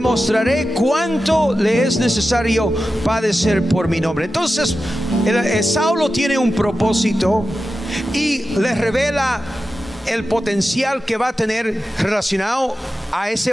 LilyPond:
<<
  \new Staff \with { instrumentName = "FM electric piano" } { \time 4/4 \key c \mixolydian \tempo 4 = 71 <g bes c' e' bes'>2 <f bes c' d' a'>2 | <f a c' d' a'>2 <g bes d' f' a'>2 | <g bes c' e' bes'>2 <f bes c' d' a'>2 | <f a c' d' a'>2 <g bes d' f' a'>2 | }
  \new Staff \with { instrumentName = "Slap bass" } { \clef bass \time 4/4 \key c \mixolydian c,16 r16 e,16 r8. c,16 r8 bes,16 d,4~ d,16 r16 | d,16 r16 f,16 r8. d,16 r8. g,16 r4 f,,16 | c,16 r16 e,16 r8. c,16 r8 bes,16 d,4~ d,16 r16 | d,16 r16 f,16 r8. d,16 r8. g,,16 g,,4~ g,,16 | }
>>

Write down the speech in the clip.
mostraré cuánto le es necesario padecer por mi nombre. Entonces, el, Saulo tiene un propósito y le revela el potencial que va a tener relacionado a ese